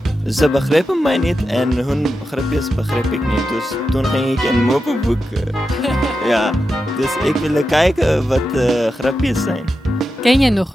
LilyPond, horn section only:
\new Staff \with { instrumentName = "Horn section" } { \time 4/4 \key aes \mixolydian \tempo 4 = 90 r1 | r16 <ees c' aes'>16 r16 <ges ees' c''>8. r8 <c' bes' ees''>16 r16 <ges' ces''>8 r4 | r16 <ees c' aes'>16 r16 <ges ees' c''>8. r8 <c' bes' ees''>16 r16 <ges ees' c''>8 r4 | r1 | }